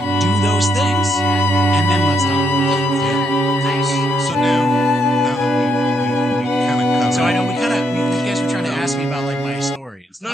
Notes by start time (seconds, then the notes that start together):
0.02 G2 D4 F#4 B5
0.39 D4 F#4
0.76 D4 F#4
1.13 G2 D4 F#4
1.49 D4 F#4
1.86 D4 F#4
2.20 C#3 C#4 G4
2.55 C#4 G4
2.91 C#4 G4
3.26 C#3 C#4 G4
3.64 C#4 G4
3.98 C#4 G4
4.34 B2 D4 B4 A5
4.69 D4 B4
5.03 D4 B4
5.37 B2 D4 B4 G#5
5.73 D4 B4
6.09 D4 B4
6.45 B2 D4 B4 F#5
6.82 D4 B4
7.20 D4 B4
7.55 B2 D4 B4 E5
7.94 D4 B4
8.33 D4 B4
8.73 C#3 C#4 G#4 F5
9.14 C#4 G#4
9.55 C#4 G#4